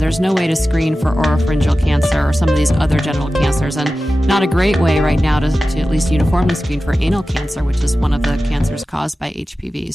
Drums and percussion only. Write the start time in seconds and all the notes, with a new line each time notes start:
0.08 low bongo
0.29 shaker
0.37 finger snap, shaker
0.73 shaker
0.80 shaker
1.02 kick
1.24 finger snap, shaker
1.39 shaker
1.46 shaker
1.61 low bongo
1.68 kick, shaker
1.83 low bongo
2.04 kick, shaker
2.12 finger snap, shaker
2.48 shaker
2.56 shaker
2.70 low bongo
2.77 kick
2.92 low bongo
2.99 finger snap, shaker
3.13 kick, shaker
3.21 shaker
3.42 kick, shaker
3.57 low bongo
3.78 shaker
3.86 finger snap, shaker
4.23 shaker
4.30 shaker
4.52 kick
4.74 finger snap, shaker
4.88 shaker
4.95 shaker
5.10 low bongo
5.18 kick, shaker
5.32 low bongo
5.54 kick, shaker
5.61 finger snap, shaker
5.98 shaker
6.05 shaker
6.20 low bongo
6.28 kick
6.42 low bongo
6.49 finger snap, shaker
6.64 kick, shaker
6.71 shaker
6.93 kick, shaker
7.07 low bongo
7.29 kick, shaker
7.37 finger snap, shaker
7.73 shaker
7.80 shaker
8.03 kick
8.24 finger snap, shaker
8.38 shaker
8.46 shaker
8.60 low bongo